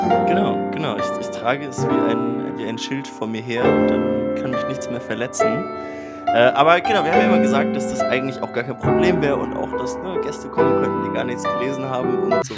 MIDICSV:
0, 0, Header, 1, 2, 480
1, 0, Start_track
1, 0, Tempo, 883652
1, 47, Time_signature, 4, 2, 24, 8
1, 2929, Tempo, 865801
1, 6826, End_track
2, 0, Start_track
2, 0, Title_t, "Upright piano"
2, 0, Program_c, 0, 0
2, 0, Control_c, 0, 64, 127
2, 0, Note_on_c, 0, 45, 40
2, 0, Note_on_c, 0, 51, 37
2, 0, Note_on_c, 0, 55, 37
2, 0, Note_on_c, 0, 60, 37
2, 0, Note_on_c, 0, 70, 56
2, 0, Note_on_c, 0, 75, 74
2, 0, Note_on_c, 0, 76, 60
2, 0, Note_on_c, 0, 77, 81
2, 0, Note_on_c, 0, 79, 80
2, 12, Note_on_c, 0, 43, 42
2, 25, Note_on_c, 0, 53, 38
2, 41, Note_off_c, 0, 55, 0
2, 41, Note_on_c, 0, 55, 38
2, 54, Note_off_c, 0, 70, 0
2, 54, Note_on_c, 0, 70, 57
2, 55, Note_off_c, 0, 77, 0
2, 55, Note_off_c, 0, 79, 0
2, 55, Control_c, 0, 64, 0
2, 55, Note_on_c, 0, 77, 84
2, 56, Note_off_c, 0, 51, 0
2, 56, Note_off_c, 0, 75, 0
2, 58, Note_on_c, 0, 58, 38
2, 59, Note_off_c, 0, 76, 0
2, 60, Note_off_c, 0, 45, 0
2, 60, Note_off_c, 0, 60, 0
2, 73, Note_on_c, 0, 60, 44
2, 139, Control_c, 0, 64, 127
2, 536, Note_off_c, 0, 77, 0
2, 536, Note_on_c, 0, 74, 62
2, 965, Note_on_c, 0, 48, 50
2, 980, Note_off_c, 0, 58, 0
2, 980, Note_off_c, 0, 70, 0
2, 981, Note_off_c, 0, 43, 0
2, 986, Note_off_c, 0, 74, 0
2, 987, Note_off_c, 0, 53, 0
2, 988, Note_on_c, 0, 58, 45
2, 995, Note_off_c, 0, 55, 0
2, 1006, Control_c, 0, 64, 0
2, 1009, Note_on_c, 0, 62, 44
2, 1011, Note_off_c, 0, 60, 0
2, 1028, Note_on_c, 0, 64, 57
2, 1087, Control_c, 0, 64, 127
2, 1938, Note_on_c, 0, 71, 43
2, 1949, Note_off_c, 0, 48, 0
2, 1961, Note_off_c, 0, 58, 0
2, 1962, Note_on_c, 0, 41, 44
2, 1962, Note_on_c, 0, 50, 39
2, 1964, Note_off_c, 0, 71, 0
2, 1966, Note_on_c, 0, 57, 44
2, 1968, Note_on_c, 0, 67, 50
2, 1971, Note_off_c, 0, 62, 0
2, 1973, Control_c, 0, 64, 0
2, 1980, Note_on_c, 0, 72, 65
2, 1981, Note_off_c, 0, 64, 0
2, 1982, Note_on_c, 0, 69, 50
2, 2063, Control_c, 0, 64, 127
2, 2460, Note_on_c, 0, 74, 65
2, 2471, Note_off_c, 0, 72, 0
2, 2913, Note_off_c, 0, 74, 0
2, 2916, Note_off_c, 0, 69, 0
2, 2930, Note_on_c, 0, 76, 74
2, 2938, Note_on_c, 0, 69, 51
2, 3416, Note_on_c, 0, 77, 78
2, 3428, Note_off_c, 0, 76, 0
2, 3489, Note_off_c, 0, 77, 0
2, 3735, Note_on_c, 0, 79, 76
2, 3770, Note_off_c, 0, 79, 0
2, 3877, Note_off_c, 0, 69, 0
2, 3890, Note_off_c, 0, 57, 0
2, 3891, Note_on_c, 0, 78, 86
2, 3893, Note_off_c, 0, 41, 0
2, 3893, Note_on_c, 0, 45, 44
2, 3894, Note_off_c, 0, 50, 0
2, 3896, Note_off_c, 0, 67, 0
2, 3896, Note_on_c, 0, 55, 42
2, 3898, Note_on_c, 0, 57, 41
2, 3902, Note_on_c, 0, 60, 51
2, 3902, Note_on_c, 0, 72, 67
2, 3903, Control_c, 0, 64, 0
2, 3999, Control_c, 0, 64, 127
2, 4352, Note_off_c, 0, 78, 0
2, 4371, Note_on_c, 0, 76, 72
2, 4828, Note_off_c, 0, 76, 0
2, 4833, Note_off_c, 0, 72, 0
2, 4833, Note_on_c, 0, 38, 53
2, 4842, Note_on_c, 0, 48, 47
2, 4851, Note_off_c, 0, 45, 0
2, 4852, Note_off_c, 0, 55, 0
2, 4852, Note_on_c, 0, 63, 47
2, 4853, Note_off_c, 0, 57, 0
2, 4855, Note_off_c, 0, 60, 0
2, 4859, Note_on_c, 0, 66, 61
2, 4860, Control_c, 0, 64, 0
2, 4955, Control_c, 0, 64, 127
2, 5331, Note_on_c, 0, 71, 45
2, 5568, Note_on_c, 0, 69, 42
2, 5714, Note_off_c, 0, 71, 0
2, 5799, Note_on_c, 0, 43, 44
2, 5801, Note_on_c, 0, 52, 43
2, 5804, Note_off_c, 0, 38, 0
2, 5805, Note_on_c, 0, 71, 77
2, 5806, Note_on_c, 0, 59, 39
2, 5808, Note_off_c, 0, 48, 0
2, 5809, Note_on_c, 0, 67, 49
2, 5813, Note_off_c, 0, 63, 0
2, 5813, Note_on_c, 0, 64, 56
2, 5817, Note_off_c, 0, 66, 0
2, 5820, Control_c, 0, 64, 0
2, 5908, Note_off_c, 0, 69, 0
2, 5920, Control_c, 0, 64, 127
2, 6285, Note_on_c, 0, 74, 75
2, 6301, Note_off_c, 0, 71, 0
2, 6590, Note_off_c, 0, 52, 0
2, 6599, Note_on_c, 0, 52, 38
2, 6607, Note_on_c, 0, 55, 36
2, 6612, Note_on_c, 0, 66, 40
2, 6745, Note_off_c, 0, 64, 0
2, 6765, Note_on_c, 0, 76, 75
2, 6771, Note_on_c, 0, 71, 55
2, 6779, Note_off_c, 0, 74, 0
2, 6826, Note_off_c, 0, 43, 0
2, 6826, Note_off_c, 0, 52, 0
2, 6826, Note_off_c, 0, 55, 0
2, 6826, Note_off_c, 0, 59, 0
2, 6826, Note_off_c, 0, 66, 0
2, 6826, Note_off_c, 0, 67, 0
2, 6826, Note_off_c, 0, 71, 0
2, 6826, Note_off_c, 0, 76, 0
2, 6826, End_track
0, 0, End_of_file